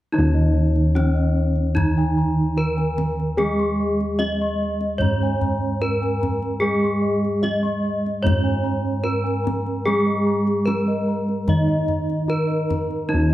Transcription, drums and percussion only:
0.76 kendang slap
0.96 kendang high
1.16 kendang slap
1.56 kendang slap
1.77 kendang high, kendang low
2.78 kendang slap
2.98 kendang high, kendang low
3.20 kendang slap
3.38 kendang high
3.59 kendang slap
4.00 kendang slap
4.19 kendang high
4.41 kendang slap
4.81 kendang slap
5.01 kendang low
5.41 kendang low
6.03 kendang slap
6.23 kendang high, kendang low
6.43 kendang slap
6.84 kendang slap
7.25 kendang slap
7.44 kendang high
7.65 kendang slap
8.06 kendang slap
8.27 kendang high, kendang low
9.27 kendang slap
9.47 kendang high, kendang low
9.66 kendang slap
9.87 kendang high
10.08 kendang slap
10.47 kendang slap
10.67 kendang high
10.87 kendang slap
11.28 kendang slap
11.48 kendang low
11.68 kendang slap
11.88 kendang low
12.10 kendang slap
12.50 kendang slap
12.70 kendang high, kendang low
12.91 kendang slap
13.30 kendang slap

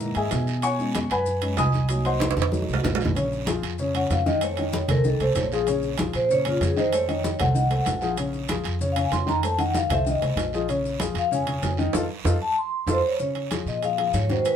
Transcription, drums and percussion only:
0.00 high conga, long guiro, maracas
0.15 high conga, high timbale, maracas
0.31 high conga, high timbale, low timbale, short guiro, maracas
0.47 high conga, short guiro, maracas
0.62 high conga, high timbale, long guiro, maracas
0.79 high conga, maracas
0.94 high conga, high timbale, low timbale, short guiro, maracas
1.10 high timbale, short guiro, maracas
1.26 high conga, long guiro, maracas
1.42 high conga, high timbale, maracas
1.57 high conga, high timbale, low timbale, short guiro, maracas
1.72 high conga, short guiro, maracas
1.88 high conga, high timbale, long guiro, maracas
2.05 high conga, high timbale, maracas
2.20 high conga, high timbale, short guiro, maracas
2.31 high timbale
2.37 high conga, low conga, short guiro, maracas
2.42 high timbale
2.52 high conga, long guiro, maracas
2.62 high conga
2.69 maracas
2.74 low timbale
2.84 low conga, low timbale, short guiro, maracas
2.95 low timbale
3.00 short guiro, maracas
3.05 low conga, low timbale
3.15 high conga, high timbale, long guiro, maracas
3.32 high conga, maracas
3.46 high conga, high timbale, low timbale, short guiro, maracas
3.63 high timbale, short guiro, maracas
3.78 high conga, long guiro, maracas
3.94 high conga, high timbale, maracas
4.10 high conga, high timbale, low timbale, short guiro, maracas
4.26 high conga, short guiro, maracas
4.41 high conga, high timbale, long guiro, maracas
4.57 high conga, high timbale, maracas
4.73 high conga, low timbale, short guiro, maracas
4.88 high conga, low conga, high timbale, short guiro, maracas
5.04 high conga, long guiro, maracas
5.20 high conga, high timbale, maracas
5.35 high conga, high timbale, low timbale, short guiro, maracas
5.52 high conga, short guiro, maracas
5.67 high conga, high timbale, long guiro, maracas
5.82 high conga, maracas
5.98 high conga, high timbale, low timbale, short guiro, maracas
6.13 high timbale, short guiro, maracas
6.29 high conga, long guiro, maracas
6.45 high conga, high timbale, maracas
6.61 high conga, high timbale, low timbale, short guiro, maracas
6.77 short guiro, maracas
6.93 high conga, high timbale, maracas
7.09 high conga, high timbale, maracas
7.23 high conga, low timbale, short guiro, maracas
7.39 high conga, low conga, high timbale, short guiro, maracas
7.55 high conga, long guiro, maracas
7.71 high conga, high timbale, maracas
7.85 high conga, high timbale, low timbale, short guiro, maracas
8.01 high conga, short guiro, maracas
8.16 high conga, high timbale, long guiro, maracas
8.33 high conga, maracas
8.48 high conga, high timbale, low timbale, short guiro, maracas
8.64 high timbale, short guiro, maracas
8.79 high conga, long guiro, maracas
8.96 high conga, high timbale, maracas
9.12 high conga, high timbale, low timbale, short guiro, maracas
9.27 high conga, short guiro, maracas
9.43 high conga, high timbale, long guiro, maracas
9.59 high conga, high timbale, maracas
9.74 high conga, low timbale, short guiro, maracas
9.90 high conga, low conga, high timbale, short guiro, maracas
10.05 high conga, long guiro, maracas
10.22 high conga, high timbale, maracas
10.37 high conga, high timbale, low timbale, short guiro, maracas
10.53 high conga, short guiro, maracas
10.68 high conga, high timbale, long guiro, maracas
10.84 high conga, maracas
11.00 high conga, high timbale, low timbale, short guiro, maracas
11.15 high timbale, short guiro, maracas
11.31 high conga, long guiro, maracas
11.47 high conga, high timbale, maracas
11.63 high conga, high timbale, low timbale, short guiro, maracas
11.77 short guiro, maracas
11.93 high conga, high timbale, long guiro, maracas
12.25 high conga, high timbale, long guiro, maracas
12.87 high conga, high timbale, long guiro, maracas
13.19 high conga, long guiro, maracas
13.35 high conga, high timbale
13.51 high conga, high timbale, short guiro, maracas
13.67 high conga, short guiro, maracas
13.82 high conga, high timbale, long guiro, maracas
13.98 high conga, high timbale
14.14 high conga, high timbale, short guiro, maracas
14.29 high conga, short guiro, maracas
14.45 high conga, high timbale, long guiro, maracas

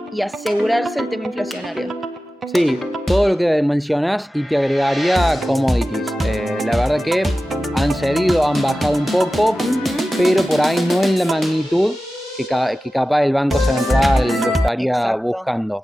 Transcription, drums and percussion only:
0.46 finger snap
1.51 finger snap
2.55 finger snap
3.08 kick, snare
5.16 kick, snare, crash, shaker
5.29 closed hi-hat, shaker
5.42 shaker
5.55 closed hi-hat, shaker
5.68 kick, snare, shaker
5.81 closed hi-hat, shaker
5.94 shaker
6.08 closed hi-hat, shaker
6.20 kick, snare, shaker
6.33 closed hi-hat, shaker
6.47 shaker
6.60 closed hi-hat, shaker
6.73 kick, snare, shaker
6.86 closed hi-hat, shaker
6.99 shaker
7.12 closed hi-hat, shaker
7.25 kick, snare, shaker
7.38 closed hi-hat, shaker
7.51 shaker
7.64 closed hi-hat, shaker
7.77 kick, snare, shaker
7.90 closed hi-hat, shaker
8.03 shaker
8.16 closed hi-hat, shaker
8.29 kick, snare, shaker
8.42 closed hi-hat, shaker
8.55 snare, shaker
8.68 closed hi-hat, shaker
8.81 kick, snare, shaker
8.94 closed hi-hat, shaker
9.07 snare, shaker
9.20 closed hi-hat, shaker
9.34 kick, snare, tambourine, shaker
9.47 closed hi-hat, shaker
9.60 snare, open hi-hat, tambourine, shaker
9.73 closed hi-hat, shaker
9.86 kick, snare, tambourine, shaker
9.99 snare, closed hi-hat, shaker
10.12 snare, open hi-hat, tambourine, shaker
10.25 snare, closed hi-hat, shaker
10.38 kick, snare, tambourine, shaker
10.51 snare, closed hi-hat, shaker
10.64 snare, open hi-hat, shaker
10.77 snare, closed hi-hat, shaker
10.90 snare, tambourine, shaker
11.03 snare, closed hi-hat, shaker
11.16 open hi-hat, tambourine, shaker
11.29 closed hi-hat, shaker
11.42 kick, snare
13.51 kick, crash, shaker
13.64 closed hi-hat, shaker
13.77 open hi-hat, shaker
13.90 closed hi-hat, shaker
14.03 kick, snare, clap, shaker
14.16 closed hi-hat, shaker
14.29 open hi-hat, shaker
14.42 closed hi-hat, shaker
14.55 kick, shaker

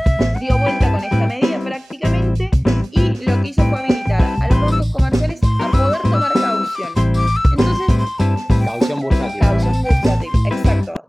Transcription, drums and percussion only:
0.06 kick, closed hi-hat
0.20 snare
0.37 closed hi-hat
0.50 kick, closed hi-hat
0.68 snare, closed hi-hat
0.80 kick, closed hi-hat
0.98 snare, closed hi-hat
1.12 closed hi-hat
1.29 closed hi-hat
1.43 snare
1.60 closed hi-hat
1.73 open hi-hat
1.91 closed hi-hat
2.04 closed hi-hat
2.22 closed hi-hat
2.35 closed hi-hat
2.52 kick, closed hi-hat
2.67 snare
2.84 closed hi-hat
2.97 kick, closed hi-hat
3.14 snare, closed hi-hat
3.28 closed hi-hat
3.45 closed hi-hat
3.58 kick, closed hi-hat
3.76 closed hi-hat
3.89 snare
4.07 closed hi-hat
4.20 kick, open hi-hat
4.37 closed hi-hat
4.51 kick, closed hi-hat
4.68 closed hi-hat, tambourine
4.82 closed hi-hat, tambourine
4.99 kick, closed hi-hat, tambourine
5.13 snare, tambourine
5.30 closed hi-hat
5.43 kick, closed hi-hat, tambourine
5.61 snare, closed hi-hat
5.73 kick, closed hi-hat, tambourine
5.91 snare, closed hi-hat
6.05 closed hi-hat, tambourine
6.21 closed hi-hat, tambourine
6.35 snare, tambourine
6.53 closed hi-hat
6.65 open hi-hat, tambourine
6.83 closed hi-hat, tambourine
6.96 closed hi-hat
7.14 closed hi-hat, tambourine
7.27 closed hi-hat, tambourine
7.45 kick, closed hi-hat
7.58 snare, tambourine
7.75 closed hi-hat
7.88 kick, closed hi-hat, tambourine
8.06 closed hi-hat, tambourine
8.19 closed hi-hat, tambourine
8.37 snare, closed hi-hat
8.50 kick, closed hi-hat, tambourine
8.67 closed hi-hat, tambourine
8.81 snare, tambourine
8.98 closed hi-hat
9.11 kick, open hi-hat, tambourine
9.29 closed hi-hat, tambourine
9.42 kick, closed hi-hat
9.60 closed hi-hat, tambourine
9.73 closed hi-hat, tambourine
9.90 kick, closed hi-hat, tambourine
10.04 snare, tambourine
10.21 closed hi-hat
10.34 kick, closed hi-hat, tambourine
10.52 snare, closed hi-hat, tambourine
10.64 kick, closed hi-hat, tambourine
10.83 closed hi-hat

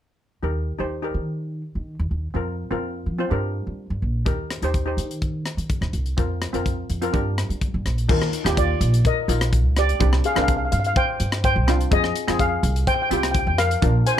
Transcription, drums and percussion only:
4.26 kick, closed hi-hat
4.50 cross-stick, closed hi-hat
4.62 closed hi-hat
4.74 kick, closed hi-hat
4.98 closed hi-hat
5.11 closed hi-hat
5.22 kick, closed hi-hat
5.46 cross-stick, closed hi-hat
5.58 closed hi-hat
5.70 kick, closed hi-hat
5.82 cross-stick
5.93 closed hi-hat
6.06 closed hi-hat
6.18 kick, closed hi-hat
6.42 cross-stick, closed hi-hat
6.54 closed hi-hat
6.66 kick, closed hi-hat
6.90 closed hi-hat
7.02 closed hi-hat
7.14 kick, closed hi-hat
7.38 cross-stick, closed hi-hat
7.50 closed hi-hat
7.61 kick, closed hi-hat
7.86 cross-stick, closed hi-hat
7.98 closed hi-hat
8.09 kick, crash
8.22 cross-stick
8.33 closed hi-hat
8.46 cross-stick, closed hi-hat
8.57 kick, closed hi-hat
8.81 closed hi-hat
8.94 closed hi-hat
9.05 kick, closed hi-hat
9.29 closed hi-hat
9.41 cross-stick, closed hi-hat
9.53 kick, closed hi-hat
9.77 cross-stick, closed hi-hat
9.89 closed hi-hat
10.01 kick, closed hi-hat
10.13 cross-stick
10.24 closed hi-hat
10.36 cross-stick, closed hi-hat
10.48 kick, closed hi-hat
10.72 closed hi-hat
10.84 closed hi-hat
10.96 kick, closed hi-hat
11.20 closed hi-hat
11.32 cross-stick, closed hi-hat
11.44 kick, closed hi-hat
11.68 cross-stick, closed hi-hat
11.81 closed hi-hat
11.91 kick, closed hi-hat
12.04 cross-stick
12.16 closed hi-hat
12.28 cross-stick, closed hi-hat
12.39 kick, closed hi-hat
12.63 closed hi-hat
12.76 closed hi-hat
12.87 kick, closed hi-hat
13.11 closed hi-hat
13.23 cross-stick, closed hi-hat
13.34 kick, closed hi-hat
13.58 cross-stick, closed hi-hat
13.71 closed hi-hat
13.82 kick, closed hi-hat
14.07 closed hi-hat

